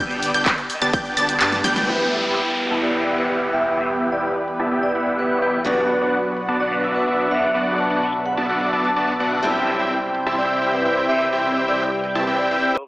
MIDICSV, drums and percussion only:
0, 0, Header, 1, 2, 480
1, 0, Start_track
1, 0, Key_signature, 1, "minor"
1, 0, Tempo, 472441
1, 1909, Time_signature, 4, 2, 24, 8
1, 12979, End_track
2, 0, Start_track
2, 0, Title_t, "Drums"
2, 109, Note_on_c, 9, 42, 28
2, 112, Note_on_c, 9, 82, 23
2, 211, Note_off_c, 9, 42, 0
2, 213, Note_off_c, 9, 82, 0
2, 229, Note_on_c, 9, 46, 106
2, 232, Note_on_c, 9, 82, 85
2, 331, Note_off_c, 9, 46, 0
2, 334, Note_off_c, 9, 82, 0
2, 350, Note_on_c, 9, 42, 58
2, 352, Note_on_c, 9, 82, 36
2, 451, Note_off_c, 9, 42, 0
2, 454, Note_off_c, 9, 82, 0
2, 467, Note_on_c, 9, 39, 123
2, 469, Note_on_c, 9, 42, 55
2, 469, Note_on_c, 9, 51, 65
2, 470, Note_on_c, 9, 36, 115
2, 472, Note_on_c, 9, 82, 47
2, 568, Note_off_c, 9, 39, 0
2, 571, Note_off_c, 9, 36, 0
2, 571, Note_off_c, 9, 42, 0
2, 571, Note_off_c, 9, 51, 0
2, 574, Note_off_c, 9, 82, 0
2, 589, Note_on_c, 9, 42, 27
2, 592, Note_on_c, 9, 82, 23
2, 691, Note_off_c, 9, 42, 0
2, 693, Note_off_c, 9, 82, 0
2, 709, Note_on_c, 9, 46, 90
2, 712, Note_on_c, 9, 82, 82
2, 810, Note_off_c, 9, 46, 0
2, 813, Note_off_c, 9, 82, 0
2, 829, Note_on_c, 9, 42, 56
2, 832, Note_on_c, 9, 82, 35
2, 931, Note_off_c, 9, 42, 0
2, 934, Note_off_c, 9, 82, 0
2, 950, Note_on_c, 9, 36, 126
2, 950, Note_on_c, 9, 42, 54
2, 950, Note_on_c, 9, 51, 66
2, 952, Note_on_c, 9, 82, 47
2, 1051, Note_off_c, 9, 42, 0
2, 1051, Note_off_c, 9, 51, 0
2, 1052, Note_off_c, 9, 36, 0
2, 1054, Note_off_c, 9, 82, 0
2, 1069, Note_on_c, 9, 42, 28
2, 1072, Note_on_c, 9, 82, 25
2, 1171, Note_off_c, 9, 42, 0
2, 1174, Note_off_c, 9, 82, 0
2, 1189, Note_on_c, 9, 46, 104
2, 1191, Note_on_c, 9, 82, 86
2, 1290, Note_off_c, 9, 46, 0
2, 1293, Note_off_c, 9, 82, 0
2, 1309, Note_on_c, 9, 42, 58
2, 1311, Note_on_c, 9, 82, 36
2, 1410, Note_off_c, 9, 42, 0
2, 1413, Note_off_c, 9, 82, 0
2, 1426, Note_on_c, 9, 39, 127
2, 1429, Note_on_c, 9, 42, 58
2, 1429, Note_on_c, 9, 51, 70
2, 1432, Note_on_c, 9, 82, 50
2, 1528, Note_off_c, 9, 39, 0
2, 1531, Note_off_c, 9, 42, 0
2, 1531, Note_off_c, 9, 51, 0
2, 1533, Note_off_c, 9, 82, 0
2, 1548, Note_on_c, 9, 38, 51
2, 1548, Note_on_c, 9, 42, 28
2, 1551, Note_on_c, 9, 82, 22
2, 1650, Note_off_c, 9, 38, 0
2, 1650, Note_off_c, 9, 42, 0
2, 1653, Note_off_c, 9, 82, 0
2, 1668, Note_on_c, 9, 38, 81
2, 1668, Note_on_c, 9, 46, 92
2, 1671, Note_on_c, 9, 82, 85
2, 1770, Note_off_c, 9, 38, 0
2, 1770, Note_off_c, 9, 46, 0
2, 1772, Note_off_c, 9, 82, 0
2, 1789, Note_on_c, 9, 38, 80
2, 1789, Note_on_c, 9, 42, 58
2, 1791, Note_on_c, 9, 82, 35
2, 1890, Note_off_c, 9, 38, 0
2, 1890, Note_off_c, 9, 42, 0
2, 1893, Note_off_c, 9, 82, 0
2, 1909, Note_on_c, 9, 42, 50
2, 1912, Note_on_c, 9, 82, 42
2, 2011, Note_off_c, 9, 42, 0
2, 2013, Note_off_c, 9, 82, 0
2, 2630, Note_on_c, 9, 42, 90
2, 2732, Note_off_c, 9, 42, 0
2, 3591, Note_on_c, 9, 42, 90
2, 3593, Note_on_c, 9, 82, 79
2, 3692, Note_off_c, 9, 42, 0
2, 3695, Note_off_c, 9, 82, 0
2, 3711, Note_on_c, 9, 42, 52
2, 3812, Note_off_c, 9, 42, 0
2, 3830, Note_on_c, 9, 42, 50
2, 3832, Note_on_c, 9, 82, 42
2, 3931, Note_off_c, 9, 42, 0
2, 3934, Note_off_c, 9, 82, 0
2, 3950, Note_on_c, 9, 42, 24
2, 4052, Note_off_c, 9, 42, 0
2, 4070, Note_on_c, 9, 42, 92
2, 4073, Note_on_c, 9, 82, 72
2, 4172, Note_off_c, 9, 42, 0
2, 4174, Note_off_c, 9, 82, 0
2, 4190, Note_on_c, 9, 42, 53
2, 4292, Note_off_c, 9, 42, 0
2, 4310, Note_on_c, 9, 42, 49
2, 4313, Note_on_c, 9, 82, 41
2, 4412, Note_off_c, 9, 42, 0
2, 4414, Note_off_c, 9, 82, 0
2, 4430, Note_on_c, 9, 42, 24
2, 4532, Note_off_c, 9, 42, 0
2, 4550, Note_on_c, 9, 42, 89
2, 4552, Note_on_c, 9, 82, 71
2, 4651, Note_off_c, 9, 42, 0
2, 4654, Note_off_c, 9, 82, 0
2, 4669, Note_on_c, 9, 42, 50
2, 4671, Note_on_c, 9, 82, 31
2, 4770, Note_off_c, 9, 42, 0
2, 4773, Note_off_c, 9, 82, 0
2, 4789, Note_on_c, 9, 42, 48
2, 4792, Note_on_c, 9, 82, 42
2, 4891, Note_off_c, 9, 42, 0
2, 4894, Note_off_c, 9, 82, 0
2, 4909, Note_on_c, 9, 42, 26
2, 5011, Note_off_c, 9, 42, 0
2, 5029, Note_on_c, 9, 42, 90
2, 5032, Note_on_c, 9, 82, 73
2, 5131, Note_off_c, 9, 42, 0
2, 5133, Note_off_c, 9, 82, 0
2, 5150, Note_on_c, 9, 42, 50
2, 5153, Note_on_c, 9, 82, 29
2, 5252, Note_off_c, 9, 42, 0
2, 5254, Note_off_c, 9, 82, 0
2, 5270, Note_on_c, 9, 42, 52
2, 5272, Note_on_c, 9, 82, 41
2, 5371, Note_off_c, 9, 42, 0
2, 5374, Note_off_c, 9, 82, 0
2, 5390, Note_on_c, 9, 42, 25
2, 5492, Note_off_c, 9, 42, 0
2, 5510, Note_on_c, 9, 42, 92
2, 5513, Note_on_c, 9, 82, 75
2, 5612, Note_off_c, 9, 42, 0
2, 5614, Note_off_c, 9, 82, 0
2, 5630, Note_on_c, 9, 42, 50
2, 5632, Note_on_c, 9, 82, 31
2, 5731, Note_off_c, 9, 42, 0
2, 5734, Note_off_c, 9, 82, 0
2, 5988, Note_on_c, 9, 42, 88
2, 5991, Note_on_c, 9, 82, 71
2, 6090, Note_off_c, 9, 42, 0
2, 6092, Note_off_c, 9, 82, 0
2, 6108, Note_on_c, 9, 42, 50
2, 6110, Note_on_c, 9, 82, 31
2, 6209, Note_off_c, 9, 42, 0
2, 6212, Note_off_c, 9, 82, 0
2, 6228, Note_on_c, 9, 42, 48
2, 6230, Note_on_c, 9, 82, 41
2, 6329, Note_off_c, 9, 42, 0
2, 6332, Note_off_c, 9, 82, 0
2, 6348, Note_on_c, 9, 42, 23
2, 6351, Note_on_c, 9, 82, 19
2, 6449, Note_off_c, 9, 42, 0
2, 6452, Note_off_c, 9, 82, 0
2, 6468, Note_on_c, 9, 42, 84
2, 6470, Note_on_c, 9, 82, 72
2, 6569, Note_off_c, 9, 42, 0
2, 6572, Note_off_c, 9, 82, 0
2, 6588, Note_on_c, 9, 42, 49
2, 6591, Note_on_c, 9, 82, 30
2, 6690, Note_off_c, 9, 42, 0
2, 6693, Note_off_c, 9, 82, 0
2, 6708, Note_on_c, 9, 42, 49
2, 6711, Note_on_c, 9, 82, 41
2, 6810, Note_off_c, 9, 42, 0
2, 6812, Note_off_c, 9, 82, 0
2, 6829, Note_on_c, 9, 42, 25
2, 6930, Note_off_c, 9, 42, 0
2, 6948, Note_on_c, 9, 42, 85
2, 6951, Note_on_c, 9, 82, 72
2, 7050, Note_off_c, 9, 42, 0
2, 7052, Note_off_c, 9, 82, 0
2, 7068, Note_on_c, 9, 42, 49
2, 7170, Note_off_c, 9, 42, 0
2, 7188, Note_on_c, 9, 42, 48
2, 7191, Note_on_c, 9, 82, 43
2, 7289, Note_off_c, 9, 42, 0
2, 7292, Note_off_c, 9, 82, 0
2, 7308, Note_on_c, 9, 42, 24
2, 7410, Note_off_c, 9, 42, 0
2, 7429, Note_on_c, 9, 42, 86
2, 7431, Note_on_c, 9, 82, 74
2, 7530, Note_off_c, 9, 42, 0
2, 7533, Note_off_c, 9, 82, 0
2, 7548, Note_on_c, 9, 42, 49
2, 7550, Note_on_c, 9, 82, 29
2, 7649, Note_off_c, 9, 42, 0
2, 7652, Note_off_c, 9, 82, 0
2, 7667, Note_on_c, 9, 42, 49
2, 7670, Note_on_c, 9, 82, 43
2, 7769, Note_off_c, 9, 42, 0
2, 7772, Note_off_c, 9, 82, 0
2, 7788, Note_on_c, 9, 42, 24
2, 7790, Note_on_c, 9, 82, 20
2, 7890, Note_off_c, 9, 42, 0
2, 7892, Note_off_c, 9, 82, 0
2, 7907, Note_on_c, 9, 42, 84
2, 7910, Note_on_c, 9, 82, 72
2, 8009, Note_off_c, 9, 42, 0
2, 8012, Note_off_c, 9, 82, 0
2, 8027, Note_on_c, 9, 42, 48
2, 8030, Note_on_c, 9, 82, 31
2, 8129, Note_off_c, 9, 42, 0
2, 8131, Note_off_c, 9, 82, 0
2, 8148, Note_on_c, 9, 42, 47
2, 8150, Note_on_c, 9, 82, 42
2, 8249, Note_off_c, 9, 42, 0
2, 8252, Note_off_c, 9, 82, 0
2, 8268, Note_on_c, 9, 42, 22
2, 8271, Note_on_c, 9, 82, 20
2, 8370, Note_off_c, 9, 42, 0
2, 8373, Note_off_c, 9, 82, 0
2, 8387, Note_on_c, 9, 42, 83
2, 8390, Note_on_c, 9, 82, 73
2, 8489, Note_off_c, 9, 42, 0
2, 8492, Note_off_c, 9, 82, 0
2, 8508, Note_on_c, 9, 42, 47
2, 8510, Note_on_c, 9, 82, 30
2, 8609, Note_off_c, 9, 42, 0
2, 8612, Note_off_c, 9, 82, 0
2, 8628, Note_on_c, 9, 42, 48
2, 8630, Note_on_c, 9, 82, 42
2, 8729, Note_off_c, 9, 42, 0
2, 8732, Note_off_c, 9, 82, 0
2, 8867, Note_on_c, 9, 42, 84
2, 8870, Note_on_c, 9, 82, 72
2, 8969, Note_off_c, 9, 42, 0
2, 8971, Note_off_c, 9, 82, 0
2, 8988, Note_on_c, 9, 42, 49
2, 9089, Note_off_c, 9, 42, 0
2, 9108, Note_on_c, 9, 42, 50
2, 9110, Note_on_c, 9, 82, 42
2, 9209, Note_off_c, 9, 42, 0
2, 9212, Note_off_c, 9, 82, 0
2, 9348, Note_on_c, 9, 42, 87
2, 9350, Note_on_c, 9, 82, 73
2, 9449, Note_off_c, 9, 42, 0
2, 9452, Note_off_c, 9, 82, 0
2, 9468, Note_on_c, 9, 42, 47
2, 9570, Note_off_c, 9, 42, 0
2, 9588, Note_on_c, 9, 42, 48
2, 9689, Note_off_c, 9, 42, 0
2, 9827, Note_on_c, 9, 42, 84
2, 9830, Note_on_c, 9, 82, 74
2, 9929, Note_off_c, 9, 42, 0
2, 9932, Note_off_c, 9, 82, 0
2, 9948, Note_on_c, 9, 42, 47
2, 10050, Note_off_c, 9, 42, 0
2, 10068, Note_on_c, 9, 42, 49
2, 10071, Note_on_c, 9, 82, 44
2, 10170, Note_off_c, 9, 42, 0
2, 10172, Note_off_c, 9, 82, 0
2, 10191, Note_on_c, 9, 82, 20
2, 10292, Note_off_c, 9, 82, 0
2, 10308, Note_on_c, 9, 42, 83
2, 10311, Note_on_c, 9, 82, 73
2, 10410, Note_off_c, 9, 42, 0
2, 10412, Note_off_c, 9, 82, 0
2, 10428, Note_on_c, 9, 42, 48
2, 10530, Note_off_c, 9, 42, 0
2, 10549, Note_on_c, 9, 42, 46
2, 10650, Note_off_c, 9, 42, 0
2, 10788, Note_on_c, 9, 42, 83
2, 10791, Note_on_c, 9, 82, 78
2, 10890, Note_off_c, 9, 42, 0
2, 10893, Note_off_c, 9, 82, 0
2, 10908, Note_on_c, 9, 42, 49
2, 11009, Note_off_c, 9, 42, 0
2, 11028, Note_on_c, 9, 42, 49
2, 11130, Note_off_c, 9, 42, 0
2, 11269, Note_on_c, 9, 42, 86
2, 11272, Note_on_c, 9, 82, 76
2, 11371, Note_off_c, 9, 42, 0
2, 11373, Note_off_c, 9, 82, 0
2, 11389, Note_on_c, 9, 42, 48
2, 11392, Note_on_c, 9, 82, 31
2, 11491, Note_off_c, 9, 42, 0
2, 11493, Note_off_c, 9, 82, 0
2, 11510, Note_on_c, 9, 42, 49
2, 11611, Note_off_c, 9, 42, 0
2, 11630, Note_on_c, 9, 42, 25
2, 11731, Note_off_c, 9, 42, 0
2, 11750, Note_on_c, 9, 42, 89
2, 11753, Note_on_c, 9, 82, 81
2, 11852, Note_off_c, 9, 42, 0
2, 11854, Note_off_c, 9, 82, 0
2, 11870, Note_on_c, 9, 42, 50
2, 11971, Note_off_c, 9, 42, 0
2, 11990, Note_on_c, 9, 42, 48
2, 12092, Note_off_c, 9, 42, 0
2, 12111, Note_on_c, 9, 42, 24
2, 12212, Note_off_c, 9, 42, 0
2, 12230, Note_on_c, 9, 42, 84
2, 12233, Note_on_c, 9, 82, 76
2, 12331, Note_off_c, 9, 42, 0
2, 12334, Note_off_c, 9, 82, 0
2, 12350, Note_on_c, 9, 42, 51
2, 12452, Note_off_c, 9, 42, 0
2, 12470, Note_on_c, 9, 42, 50
2, 12571, Note_off_c, 9, 42, 0
2, 12710, Note_on_c, 9, 42, 89
2, 12713, Note_on_c, 9, 82, 77
2, 12812, Note_off_c, 9, 42, 0
2, 12814, Note_off_c, 9, 82, 0
2, 12830, Note_on_c, 9, 42, 50
2, 12932, Note_off_c, 9, 42, 0
2, 12979, End_track
0, 0, End_of_file